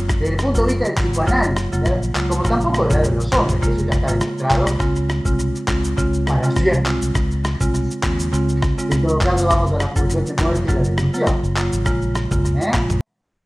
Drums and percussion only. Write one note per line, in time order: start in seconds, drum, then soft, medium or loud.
0.09 kick loud
0.09 cross-stick loud
0.09 shaker medium
0.25 shaker soft
0.39 cross-stick medium
0.39 shaker medium
0.55 kick medium
0.55 shaker medium
0.69 shaker medium
0.85 shaker medium
0.97 kick loud
0.97 cross-stick loud
0.97 clap loud
0.97 shaker medium
1.14 shaker medium
1.27 kick medium
1.27 shaker medium
1.43 shaker soft
1.57 cross-stick loud
1.57 shaker medium
1.73 shaker medium
1.86 kick loud
1.86 cross-stick medium
1.86 shaker medium
2.03 shaker soft
2.15 clap loud
2.15 shaker medium
2.32 shaker medium
2.45 kick loud
2.45 cross-stick loud
2.45 shaker medium
2.61 shaker soft
2.74 cross-stick medium
2.74 shaker medium
2.90 kick medium
2.90 mid tom medium
2.90 shaker medium
3.04 shaker medium
3.20 shaker medium
3.33 kick loud
3.33 cross-stick loud
3.33 clap loud
3.33 shaker medium
3.49 mid tom medium
3.49 shaker medium
3.63 kick medium
3.63 shaker medium
3.78 shaker soft
3.92 kick loud
3.92 cross-stick loud
3.92 shaker medium
4.08 shaker medium
4.21 cross-stick medium
4.21 shaker medium
4.38 shaker soft
4.50 kick loud
4.50 clap medium
4.50 shaker medium
4.67 cross-stick loud
4.67 shaker medium
4.80 kick loud
4.80 cross-stick loud
4.80 shaker medium
4.96 shaker soft
5.10 cross-stick medium
5.10 shaker medium
5.25 kick medium
5.25 shaker medium
5.39 shaker medium
5.56 shaker soft
5.68 kick medium
5.68 cross-stick loud
5.68 clap loud
5.68 shaker medium
5.84 shaker medium
5.98 kick medium
5.98 shaker medium
6.14 shaker soft
6.27 cross-stick loud
6.27 shaker medium
6.43 shaker medium
6.56 kick medium
6.56 cross-stick medium
6.56 shaker medium
6.73 shaker soft
6.86 clap loud
6.86 shaker medium
7.02 shaker medium
7.15 kick loud
7.15 cross-stick loud
7.15 shaker medium
7.31 shaker soft
7.45 cross-stick loud
7.45 shaker medium
7.61 kick medium
7.61 shaker medium
7.75 shaker medium
7.91 shaker soft
8.03 kick loud
8.03 cross-stick loud
8.03 clap loud
8.03 shaker medium
8.20 shaker medium
8.34 shaker medium
8.49 shaker soft
8.62 kick medium
8.62 cross-stick loud
8.62 shaker medium
8.79 shaker medium
8.91 cross-stick medium
8.91 shaker medium
9.09 shaker medium
9.21 kick loud
9.21 clap medium
9.21 shaker soft
9.37 shaker medium
9.51 kick loud
9.51 cross-stick loud
9.51 shaker medium
9.66 shaker soft
9.80 cross-stick medium
9.80 shaker medium
9.96 kick medium
9.96 shaker medium
10.10 shaker medium
10.26 shaker medium
10.39 kick loud
10.39 cross-stick loud
10.39 clap loud
10.39 shaker medium
10.55 shaker medium
10.69 kick medium
10.69 shaker medium
10.84 shaker soft
10.98 cross-stick loud
10.98 shaker medium
11.14 shaker medium
11.27 kick medium
11.27 cross-stick medium
11.27 shaker medium
11.44 shaker soft
11.57 clap loud
11.57 shaker medium
11.73 shaker medium
11.86 kick loud
11.86 cross-stick loud
11.86 shaker medium
12.02 shaker soft
12.15 cross-stick medium
12.15 shaker medium
12.31 kick medium
12.31 mid tom medium
12.31 shaker medium
12.45 shaker medium
12.61 shaker medium
12.74 kick medium
12.74 cross-stick medium
12.74 clap loud
12.74 shaker medium
12.90 mid tom loud
12.90 shaker medium